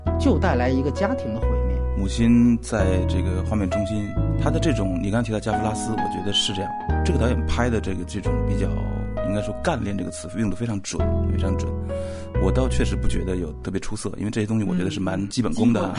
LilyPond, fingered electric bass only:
\new Staff \with { instrumentName = "Fingered electric bass" } { \clef bass \time 6/8 \key gis \minor \tempo 4. = 44 e,,4. b,,4. | e,,4. gis,,4. | dis,4. dis,4. | gis,,4. dis,4. |
e,,4. b,,4. | }